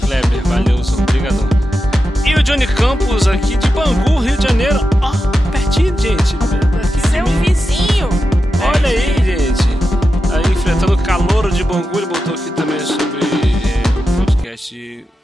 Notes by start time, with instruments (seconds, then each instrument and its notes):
Already playing: synth drone G3 G4, ambient pad C4 D4 F4 F5
0.02 analog synth bass G1, acid bass G3, open hi-hat
0.07 ambient pad G4
0.13 analog synth bass G1, closed hi-hat
0.24 acid bass A#3, kick, clap, closed hi-hat
0.34 analog synth bass G1, acid bass G4, ambient pad G5, closed hi-hat
0.45 analog synth bass G1, acid bass F3, open hi-hat
0.56 analog synth bass G1, acid bass G3, closed hi-hat
0.66 acid bass G3, kick, closed hi-hat
0.77 analog synth bass A1, closed hi-hat
0.87 analog synth bass A1, open hi-hat
0.98 analog synth bass A1, acid bass G3, closed hi-hat
1.09 kick, clap, closed hi-hat
1.19 analog synth bass G1, acid bass F3, closed hi-hat
1.30 analog synth bass G1, acid bass G3, open hi-hat
1.41 analog synth bass G1, closed hi-hat
1.51 acid bass G3, kick, closed hi-hat
1.62 analog synth bass G1, closed hi-hat
1.73 analog synth bass G2, acid bass G3, open hi-hat
1.83 analog synth bass G1, closed hi-hat
1.94 kick, clap, closed hi-hat
2.04 analog synth bass G1, acid bass F3, closed hi-hat
2.15 analog synth bass G1, open hi-hat
2.26 analog synth bass G1, closed hi-hat
2.36 acid bass F3, kick, closed hi-hat
2.47 analog synth bass A1, closed hi-hat
2.58 analog synth bass A1, open hi-hat
2.68 analog synth bass G1, closed hi-hat
2.79 kick, clap, closed hi-hat
2.90 analog synth bass G1, closed hi-hat
3.00 analog synth bass G1, acid bass G4, open hi-hat
3.11 analog synth bass G1, acid bass A3, closed hi-hat
3.21 acid bass G3, kick, closed hi-hat
3.32 analog synth bass G1, acid bass G3, closed hi-hat
3.43 analog synth bass G1, acid bass G3, open hi-hat
3.53 analog synth bass G1, closed hi-hat
3.64 acid bass A#3, kick, clap, closed hi-hat
3.75 analog synth bass G1, acid bass G4, closed hi-hat
3.85 analog synth bass G1, acid bass F3, open hi-hat
3.96 analog synth bass G1, acid bass G3, closed hi-hat
4.07 acid bass G3, kick, closed hi-hat
4.17 analog synth bass A1, closed hi-hat
4.28 analog synth bass A1, open hi-hat
4.38 analog synth bass A1, acid bass G3, closed hi-hat
4.49 kick, clap, closed hi-hat
4.60 analog synth bass G1, acid bass F3, closed hi-hat
4.70 analog synth bass G1, acid bass G3, open hi-hat
4.81 analog synth bass G1, closed hi-hat
4.92 acid bass G3, kick, closed hi-hat
5.02 analog synth bass G1, closed hi-hat
5.13 analog synth bass G2, acid bass G3, open hi-hat
5.24 analog synth bass G1, closed hi-hat
5.34 kick, clap, closed hi-hat
5.45 analog synth bass G1, acid bass F3, closed hi-hat
5.56 analog synth bass G1, open hi-hat
5.66 analog synth bass G1, closed hi-hat
5.77 acid bass F3, kick, closed hi-hat
5.87 analog synth bass A1, closed hi-hat
5.98 analog synth bass A1, open hi-hat
6.09 analog synth bass G1, closed hi-hat
6.19 kick, clap, closed hi-hat
6.30 analog synth bass G1, closed hi-hat
6.41 analog synth bass G1, acid bass A#3, open hi-hat, zap
6.51 analog synth bass G1, acid bass G3, closed hi-hat
6.62 acid bass F3, ambient pad C4, kick, closed hi-hat
6.73 analog synth bass F1, acid bass F3, closed hi-hat
6.83 analog synth bass F1, acid bass F3, ambient pad F4, open hi-hat
6.94 analog synth bass F1, closed hi-hat
7.04 acid bass A3, kick, clap, closed hi-hat
7.15 analog synth bass F1, acid bass F4, closed hi-hat
7.26 analog synth bass F1, acid bass E3, open hi-hat
7.36 analog synth bass F1, acid bass F3, ambient pad F5, closed hi-hat
7.47 acid bass F3, kick, closed hi-hat
7.58 analog synth bass G1, closed hi-hat
7.68 analog synth bass G1, open hi-hat
7.79 analog synth bass G1, acid bass F3, closed hi-hat
7.90 kick, clap, closed hi-hat
8.00 analog synth bass F1, acid bass E3, closed hi-hat
8.11 analog synth bass F1, acid bass F3, open hi-hat
8.21 analog synth bass F1, closed hi-hat
8.32 acid bass F3, kick, closed hi-hat
8.43 analog synth bass F1, closed hi-hat
8.53 analog synth bass F2, acid bass F3, open hi-hat
8.64 analog synth bass F1, closed hi-hat
8.75 kick, clap, closed hi-hat
8.85 analog synth bass F1, acid bass E3, closed hi-hat
8.96 analog synth bass F1, open hi-hat
9.07 analog synth bass F1, closed hi-hat
9.17 acid bass E3, kick, closed hi-hat
9.28 analog synth bass G1, closed hi-hat
9.38 analog synth bass G1, open hi-hat
9.49 analog synth bass F1, closed hi-hat
9.60 kick, clap, closed hi-hat
9.70 analog synth bass F1, closed hi-hat
9.81 analog synth bass F1, acid bass F3, open hi-hat
9.92 analog synth bass F1, acid bass G3, closed hi-hat
10.02 acid bass F3, kick, closed hi-hat
10.13 analog synth bass F1, acid bass F3, closed hi-hat
10.24 analog synth bass F1, acid bass F3, open hi-hat
10.34 analog synth bass F1, closed hi-hat
10.45 acid bass A3, kick, clap, closed hi-hat
10.56 analog synth bass F1, acid bass F4, closed hi-hat
10.66 analog synth bass F1, acid bass E3, open hi-hat
10.77 analog synth bass F1, acid bass F3, closed hi-hat
10.87 acid bass F3, kick, closed hi-hat
10.98 analog synth bass G1, closed hi-hat
11.09 analog synth bass G1, open hi-hat
11.19 analog synth bass G1, acid bass F3, closed hi-hat
11.30 kick, clap, closed hi-hat
11.41 analog synth bass F1, acid bass E3, closed hi-hat
11.51 analog synth bass F1, acid bass F3, open hi-hat
11.62 analog synth bass F1, closed hi-hat
11.73 acid bass F3, closed hi-hat
11.83 closed hi-hat
11.94 acid bass F3, open hi-hat
12.05 closed hi-hat
12.15 clap, closed hi-hat
12.26 acid bass E3, closed hi-hat
12.36 open hi-hat
12.47 closed hi-hat
12.58 acid bass E3, snare, closed hi-hat
12.68 snare, closed hi-hat
12.79 open hi-hat
12.90 snare, closed hi-hat
13.00 snare, clap, closed hi-hat
13.11 closed hi-hat
13.21 acid bass F3, snare, open hi-hat
13.32 acid bass F3, snare, closed hi-hat
13.43 acid bass G3, synth drone G3 G4, ambient pad D4, kick, closed hi-hat, crash
13.53 analog synth bass G1, acid bass G3, closed hi-hat
13.64 analog synth bass G1, acid bass G3, open hi-hat
13.70 ambient pad G4
13.75 analog synth bass G1, closed hi-hat
13.85 acid bass A#3, kick, clap, closed hi-hat
13.96 analog synth bass G1, acid bass G4, closed hi-hat
14.07 analog synth bass G1, acid bass F3, open hi-hat
14.17 analog synth bass G1, acid bass G3, ambient pad G5, closed hi-hat
14.28 acid bass G3, kick, closed hi-hat
14.39 analog synth bass A1, closed hi-hat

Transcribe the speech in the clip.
Kleber. Valeuzão. Brigadão. E o Johnny Campos aqui de Bangu, Rio de Janeiro. Ó, pertinho, gente. Daqui de Seu mim. vizinho. É Olha isso aí, gente. Aí, enfrentando o calor de Bangu, ele botou aqui também sobre é, o podcast